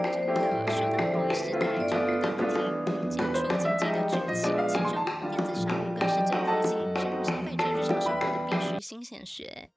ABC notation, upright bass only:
X:1
M:4/4
L:1/8
Q:1/4=191
K:C
V:1 name="Upright bass" clef=bass
F,,3 A,,3 D,,2- | D,,3 G,,,3 C,,2- | C,,3 E,,3 F,,2- | F,,3 _B,,,3 _E,,2- |
_E,,3 _B,,,3 =B,,,2- | B,,,3 ^F,,3 E,,2- | E,,3 E,,3 D,,2 |]